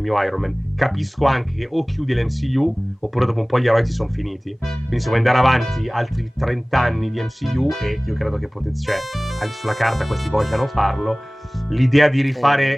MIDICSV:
0, 0, Header, 1, 5, 480
1, 0, Start_track
1, 0, Tempo, 530973
1, 1548, Time_signature, 4, 2, 24, 8
1, 10825, End_track
2, 0, Start_track
2, 0, Title_t, "Harmonica"
2, 0, Program_c, 0, 22
2, 8017, Note_on_c, 0, 72, 100
2, 8265, Note_on_c, 0, 74, 107
2, 8279, Note_off_c, 0, 72, 0
2, 8417, Note_on_c, 0, 72, 95
2, 8430, Note_off_c, 0, 74, 0
2, 8555, Note_on_c, 0, 69, 87
2, 8569, Note_off_c, 0, 72, 0
2, 8728, Note_on_c, 0, 72, 98
2, 8741, Note_off_c, 0, 69, 0
2, 8881, Note_off_c, 0, 72, 0
2, 8887, Note_on_c, 0, 72, 84
2, 9048, Note_on_c, 0, 69, 77
2, 9062, Note_off_c, 0, 72, 0
2, 9201, Note_off_c, 0, 69, 0
2, 9207, Note_on_c, 0, 69, 92
2, 9283, Note_off_c, 0, 69, 0
2, 9386, Note_on_c, 0, 72, 75
2, 9610, Note_off_c, 0, 72, 0
2, 10825, End_track
3, 0, Start_track
3, 0, Title_t, "Horn section"
3, 0, Program_c, 1, 61
3, 4180, Note_on_c, 1, 64, 90
3, 4180, Note_on_c, 1, 71, 101
3, 4184, Note_on_c, 1, 67, 86
3, 4273, Note_off_c, 1, 64, 0
3, 4273, Note_off_c, 1, 71, 0
3, 4276, Note_off_c, 1, 67, 0
3, 4555, Note_on_c, 1, 64, 78
3, 4561, Note_on_c, 1, 71, 86
3, 4567, Note_on_c, 1, 67, 81
3, 4620, Note_off_c, 1, 64, 0
3, 4624, Note_off_c, 1, 71, 0
3, 4628, Note_off_c, 1, 67, 0
3, 4813, Note_on_c, 1, 67, 78
3, 4815, Note_on_c, 1, 71, 88
3, 4820, Note_on_c, 1, 64, 85
3, 4872, Note_off_c, 1, 67, 0
3, 4874, Note_off_c, 1, 71, 0
3, 4878, Note_off_c, 1, 64, 0
3, 5051, Note_on_c, 1, 71, 104
3, 5052, Note_on_c, 1, 67, 99
3, 5056, Note_on_c, 1, 64, 93
3, 5203, Note_off_c, 1, 67, 0
3, 5203, Note_off_c, 1, 71, 0
3, 5206, Note_off_c, 1, 64, 0
3, 6100, Note_on_c, 1, 71, 99
3, 6103, Note_on_c, 1, 64, 88
3, 6107, Note_on_c, 1, 67, 97
3, 6192, Note_off_c, 1, 71, 0
3, 6195, Note_off_c, 1, 64, 0
3, 6197, Note_off_c, 1, 67, 0
3, 6478, Note_on_c, 1, 64, 80
3, 6478, Note_on_c, 1, 71, 88
3, 6482, Note_on_c, 1, 67, 76
3, 6542, Note_off_c, 1, 64, 0
3, 6542, Note_off_c, 1, 71, 0
3, 6545, Note_off_c, 1, 67, 0
3, 6724, Note_on_c, 1, 71, 97
3, 6727, Note_on_c, 1, 64, 85
3, 6728, Note_on_c, 1, 67, 82
3, 6787, Note_off_c, 1, 71, 0
3, 6788, Note_off_c, 1, 64, 0
3, 6789, Note_off_c, 1, 67, 0
3, 6958, Note_on_c, 1, 67, 109
3, 6960, Note_on_c, 1, 64, 96
3, 6962, Note_on_c, 1, 71, 111
3, 7114, Note_off_c, 1, 67, 0
3, 7115, Note_off_c, 1, 64, 0
3, 7117, Note_off_c, 1, 71, 0
3, 8269, Note_on_c, 1, 69, 95
3, 8274, Note_on_c, 1, 66, 85
3, 8279, Note_on_c, 1, 64, 84
3, 10825, Note_off_c, 1, 64, 0
3, 10825, Note_off_c, 1, 66, 0
3, 10825, Note_off_c, 1, 69, 0
3, 10825, End_track
4, 0, Start_track
4, 0, Title_t, "Fingered electric bass"
4, 0, Program_c, 2, 33
4, 345, Note_on_c, 2, 33, 98
4, 544, Note_off_c, 2, 33, 0
4, 582, Note_on_c, 2, 31, 86
4, 703, Note_off_c, 2, 31, 0
4, 823, Note_on_c, 2, 43, 77
4, 944, Note_off_c, 2, 43, 0
4, 1063, Note_on_c, 2, 38, 75
4, 1183, Note_off_c, 2, 38, 0
4, 1312, Note_on_c, 2, 29, 90
4, 1428, Note_off_c, 2, 29, 0
4, 1697, Note_on_c, 2, 31, 87
4, 1773, Note_off_c, 2, 31, 0
4, 1936, Note_on_c, 2, 35, 81
4, 2013, Note_off_c, 2, 35, 0
4, 2030, Note_on_c, 2, 38, 90
4, 2226, Note_off_c, 2, 38, 0
4, 2412, Note_on_c, 2, 45, 75
4, 2490, Note_off_c, 2, 45, 0
4, 2504, Note_on_c, 2, 43, 92
4, 2623, Note_off_c, 2, 43, 0
4, 2879, Note_on_c, 2, 43, 108
4, 2962, Note_off_c, 2, 43, 0
4, 3461, Note_on_c, 2, 33, 110
4, 3660, Note_off_c, 2, 33, 0
4, 3697, Note_on_c, 2, 33, 101
4, 3818, Note_off_c, 2, 33, 0
4, 4177, Note_on_c, 2, 38, 88
4, 4378, Note_off_c, 2, 38, 0
4, 4414, Note_on_c, 2, 33, 95
4, 4536, Note_off_c, 2, 33, 0
4, 4651, Note_on_c, 2, 45, 86
4, 4775, Note_off_c, 2, 45, 0
4, 4900, Note_on_c, 2, 40, 85
4, 5020, Note_off_c, 2, 40, 0
4, 5134, Note_on_c, 2, 31, 90
4, 5256, Note_off_c, 2, 31, 0
4, 5523, Note_on_c, 2, 33, 94
4, 5604, Note_off_c, 2, 33, 0
4, 5759, Note_on_c, 2, 38, 103
4, 5841, Note_off_c, 2, 38, 0
4, 6097, Note_on_c, 2, 40, 97
4, 6297, Note_off_c, 2, 40, 0
4, 6336, Note_on_c, 2, 45, 111
4, 6457, Note_off_c, 2, 45, 0
4, 6720, Note_on_c, 2, 45, 85
4, 6802, Note_off_c, 2, 45, 0
4, 6817, Note_on_c, 2, 40, 99
4, 6938, Note_off_c, 2, 40, 0
4, 7060, Note_on_c, 2, 35, 82
4, 7180, Note_off_c, 2, 35, 0
4, 7201, Note_on_c, 2, 36, 85
4, 7283, Note_off_c, 2, 36, 0
4, 7295, Note_on_c, 2, 38, 106
4, 7615, Note_off_c, 2, 38, 0
4, 7776, Note_on_c, 2, 38, 97
4, 7977, Note_off_c, 2, 38, 0
4, 8268, Note_on_c, 2, 33, 92
4, 8464, Note_off_c, 2, 33, 0
4, 8991, Note_on_c, 2, 38, 94
4, 9108, Note_off_c, 2, 38, 0
4, 9135, Note_on_c, 2, 36, 90
4, 9212, Note_off_c, 2, 36, 0
4, 9233, Note_on_c, 2, 38, 104
4, 9547, Note_off_c, 2, 38, 0
4, 9714, Note_on_c, 2, 36, 105
4, 9909, Note_off_c, 2, 36, 0
4, 10435, Note_on_c, 2, 33, 72
4, 10630, Note_off_c, 2, 33, 0
4, 10825, End_track
5, 0, Start_track
5, 0, Title_t, "Muted fingered electric bass strokes"
5, 2744, Note_on_c, 9, 29, 43
5, 2834, Note_off_c, 9, 29, 0
5, 6577, Note_on_c, 9, 29, 42
5, 6667, Note_off_c, 9, 29, 0
5, 10347, Note_on_c, 9, 29, 46
5, 10437, Note_off_c, 9, 29, 0
5, 10675, Note_on_c, 9, 29, 44
5, 10766, Note_off_c, 9, 29, 0
5, 10825, End_track
0, 0, End_of_file